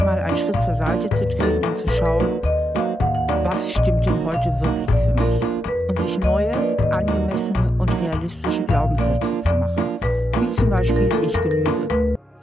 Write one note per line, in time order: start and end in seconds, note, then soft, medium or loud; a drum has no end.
0.00 0.32 F2 medium
0.00 0.28 D5 loud
0.14 darbuka tek soft
0.29 0.47 F3 medium
0.29 0.47 A#3 medium
0.29 0.48 D4 medium
0.29 0.48 F4 medium
0.29 0.55 D5 medium
0.29 darbuka tek medium
0.42 darbuka tek soft
0.54 0.88 A#1 medium
0.54 0.87 F5 loud
0.54 darbuka tek medium
0.54 darbuka dum medium
0.86 1.04 F3 medium
0.86 1.04 A#3 medium
0.86 1.04 D4 medium
0.86 1.04 F4 medium
0.86 1.13 D5 medium
0.86 darbuka tek medium
0.99 darbuka tek soft
1.11 1.57 D#2 medium
1.11 1.38 B4 medium
1.11 darbuka dum loud
1.39 1.56 F#3 medium
1.39 1.56 A#3 medium
1.39 1.56 D#4 medium
1.39 1.57 F#4 medium
1.39 darbuka tek medium
1.43 1.90 A4 medium
1.52 darbuka tek soft
1.63 1.79 F#3 medium
1.63 1.79 A#3 soft
1.63 1.80 D#4 medium
1.63 1.80 F#4 medium
1.63 darbuka tek medium
1.75 darbuka tek soft
1.87 2.21 A#1 medium
1.87 1.96 B4 medium
1.87 darbuka tek medium
1.97 2.04 D5 medium
2.06 2.41 B4 medium
2.19 2.36 F#3 medium
2.19 2.36 A#3 soft
2.19 2.36 D#4 soft
2.19 2.37 F#4 medium
2.19 darbuka tek medium
2.43 2.77 D#2 medium
2.43 2.77 D#5 medium
2.43 darbuka tek soft
2.75 2.92 F#3 medium
2.75 2.92 A#3 medium
2.75 2.93 D#4 medium
2.75 2.93 F#4 medium
2.75 3.01 F5 medium
2.75 darbuka tek medium
2.88 darbuka tek soft
3.00 3.46 D#2 loud
3.00 3.07 F#5 loud
3.00 darbuka dum medium
3.06 3.14 F5 medium
3.15 3.29 F#5 loud
3.28 3.45 F#3 medium
3.28 3.46 A#3 medium
3.28 3.46 D#4 medium
3.28 3.46 F#4 medium
3.28 3.77 D5 medium
3.28 darbuka tek medium
3.42 darbuka tek soft
3.51 3.69 F#3 medium
3.51 3.69 A#3 medium
3.51 3.70 D#4 medium
3.51 3.70 F#4 medium
3.51 darbuka tek medium
3.64 darbuka tek soft
3.75 4.10 A#1 loud
3.75 4.34 D#5 medium
3.75 darbuka tek medium
4.07 4.26 F#3 medium
4.07 4.26 A#3 soft
4.07 4.26 D#4 medium
4.07 4.26 F#4 medium
4.07 darbuka tek medium
4.32 4.67 B1 medium
4.32 4.92 F5 loud
4.32 darbuka tek soft
4.64 4.82 F#3 medium
4.64 4.82 A#3 soft
4.64 4.82 D#4 medium
4.64 4.83 F#4 medium
4.64 darbuka tek medium
4.78 darbuka tek soft
4.88 5.35 A#1 loud
4.88 darbuka dum medium
4.92 5.05 D5 medium
5.17 5.34 F3 medium
5.17 5.35 A#3 soft
5.17 5.35 D4 medium
5.17 5.35 F4 medium
5.17 5.64 A#4 medium
5.17 darbuka tek medium
5.30 darbuka tek soft
5.40 5.58 F3 medium
5.40 5.58 A#3 soft
5.40 5.58 D4 medium
5.40 5.59 F4 medium
5.40 darbuka tek medium
5.64 6.00 F2 medium
5.64 darbuka tek medium
5.68 6.25 B4 medium
5.96 6.15 F3 medium
5.96 6.16 A#3 medium
5.96 6.16 D4 medium
5.96 6.16 F4 medium
5.96 darbuka tek medium
6.22 6.57 D2 medium
6.22 6.56 D#5 loud
6.22 darbuka tek medium
6.53 6.72 F3 medium
6.53 6.72 A#3 soft
6.53 6.73 D4 medium
6.53 6.73 F4 medium
6.53 6.62 D5 medium
6.53 darbuka tek medium
6.61 6.67 B4 medium
6.66 6.81 D5 medium
6.66 darbuka tek soft
6.78 7.25 D#2 loud
6.78 darbuka dum medium
6.83 8.10 D#5 medium
6.94 darbuka tek soft
7.07 7.24 F#3 medium
7.07 7.24 A#3 medium
7.07 7.25 D#4 medium
7.07 7.25 F#4 medium
7.07 darbuka tek medium
7.20 darbuka tek soft
7.31 7.49 F#3 medium
7.31 7.49 A#3 soft
7.31 7.49 D#4 soft
7.31 7.49 F#4 medium
7.31 darbuka tek medium
7.55 7.89 A#1 loud
7.55 darbuka tek medium
7.72 darbuka tek soft
7.87 8.05 F#3 medium
7.87 8.05 A#3 medium
7.87 8.06 D#4 medium
7.87 8.06 F#4 medium
7.87 darbuka tek medium
8.12 8.46 D#2 medium
8.12 darbuka tek medium
8.12 darbuka dum soft
8.28 darbuka tek soft
8.44 8.62 F#3 medium
8.44 8.62 A#3 medium
8.44 8.63 D#4 medium
8.44 8.63 F#4 medium
8.44 darbuka tek medium
8.58 darbuka tek soft
8.69 9.15 A#1 medium
8.69 8.99 F5 loud
8.69 darbuka dum medium
8.84 darbuka tek soft
8.98 9.15 F3 medium
8.98 9.15 A#3 medium
8.98 9.15 D4 medium
8.98 9.16 F4 medium
8.98 9.45 D5 medium
8.98 darbuka tek medium
9.21 9.38 F3 medium
9.21 9.38 A#3 medium
9.21 9.39 D4 medium
9.21 9.39 F4 medium
9.21 darbuka tek medium
9.45 9.79 F2 medium
9.45 10.04 D5 medium
9.45 darbuka tek medium
9.76 9.94 F3 medium
9.76 9.94 A#3 medium
9.76 9.95 D4 soft
9.76 9.95 F4 medium
9.76 darbuka tek medium
10.01 10.35 A#1 medium
10.01 10.55 B4 medium
10.01 darbuka tek medium
10.18 darbuka tek soft
10.33 10.52 F3 medium
10.33 10.52 A#3 medium
10.33 10.52 D4 medium
10.33 10.53 F4 medium
10.33 darbuka tek medium
10.46 darbuka tek soft
10.58 11.04 A#1 loud
10.58 10.76 A#4 medium
10.58 darbuka dum loud
10.73 darbuka tek soft
10.78 10.95 A#4 medium
10.87 11.04 F3 medium
10.87 11.05 A#3 medium
10.87 11.05 D4 medium
10.87 11.05 F4 medium
10.96 11.12 A#4 loud
11.11 11.27 F3 medium
11.11 11.28 A#3 soft
11.11 11.28 D4 medium
11.11 11.28 F4 medium
11.11 11.23 A4 medium
11.11 darbuka tek medium
11.34 11.68 F2 medium
11.34 11.43 A#4 medium
11.34 darbuka tek medium
11.44 11.52 B4 medium
11.51 11.92 A#4 medium
11.65 11.83 F3 medium
11.65 11.83 A#3 medium
11.65 11.84 D4 medium
11.65 11.84 F4 medium
11.65 darbuka tek medium
11.90 12.15 D2 medium
11.90 12.15 B4 loud
11.90 darbuka tek medium
12.06 darbuka tek soft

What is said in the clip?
mal einen Schritt zur Seite zu treten und zu schauen, was stimmt denn heute wirklich für mich? Und sich neue, angemessene und realistische Glaubenssätze zu machen. Wie zum Beispiel, ich genüge.